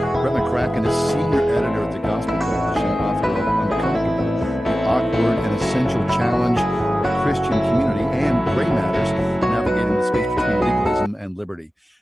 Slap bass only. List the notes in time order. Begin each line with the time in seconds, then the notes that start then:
0.13 E1
0.37 E1
0.61 G#1
0.85 E1
1.08 F#1
1.32 E1
1.56 A1
2.04 A1
2.27 A1
2.51 A1
2.75 A1
2.99 G#1
3.23 A1
3.46 A1
3.70 A1
3.94 A1
4.18 A1
4.42 C2
4.65 A1
4.89 B1
5.13 A1
5.37 A1
5.61 F#1
5.85 F#1
6.08 F#1
6.32 A1
6.56 F#1
6.80 G#1
7.04 F#1
7.27 F#1
7.51 F#1
7.75 F#1
7.99 F#1
8.22 A1
8.46 F#1
8.70 G#1
8.94 F#1
9.18 F#1
9.42 B1
9.65 B1
10.13 B1
10.37 B1
10.61 B1
10.85 B1